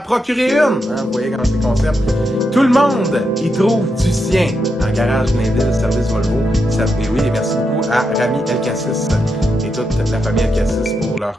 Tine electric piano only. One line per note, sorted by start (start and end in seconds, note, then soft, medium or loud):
0.46 2.03 A3 medium
0.46 2.04 E4 medium
0.46 2.04 G4 medium
0.46 2.04 B4 medium
0.46 2.05 C5 medium
2.07 2.36 A3 medium
2.07 2.36 E4 medium
2.07 2.36 G4 medium
2.07 2.36 B4 medium
2.07 2.36 C5 loud
2.39 3.00 A3 medium
2.39 3.00 E4 medium
2.39 3.00 G4 medium
2.39 3.00 B4 medium
2.39 3.00 C5 medium
3.02 4.58 A3 medium
3.02 4.59 E4 medium
3.02 4.59 G4 medium
3.02 4.60 B4 medium
3.02 4.60 C5 medium
4.61 5.54 A3 medium
4.61 5.55 E4 medium
4.61 5.55 G4 medium
4.61 5.56 B4 medium
4.61 5.56 C5 medium
5.57 7.14 A3 medium
5.57 7.14 A4 medium
5.57 7.14 B4 medium
5.57 7.15 D5 medium
5.57 7.15 E5 medium
7.17 7.46 A3 medium
7.17 7.46 A4 medium
7.17 7.47 B4 medium
7.17 7.47 D5 medium
7.17 7.47 E5 loud
7.50 8.10 A3 medium
7.50 8.10 A4 medium
7.50 8.11 B4 medium
7.50 8.11 D5 medium
7.50 8.11 E5 medium
8.12 9.69 A3 medium
8.12 9.70 A4 medium
8.12 9.70 B4 medium
8.12 9.70 D5 medium
8.12 9.71 A5 medium
10.36 10.65 A3 medium
10.36 10.65 A4 medium
10.36 10.65 B4 medium
10.36 10.66 D5 medium
10.36 10.66 E5 loud
10.68 11.18 A3 medium
10.68 11.18 E4 medium
10.68 11.18 G4 medium
10.68 11.18 B4 medium
10.68 11.18 C5 medium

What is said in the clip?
procurer une. Hein, vous voyez comment c'est concept. Tout le monde y trouve du sien à Garage Blainville, service Volvo. Et oui, et merci beaucoup à Rami Elkassis et toute la famille Elkassis pour leur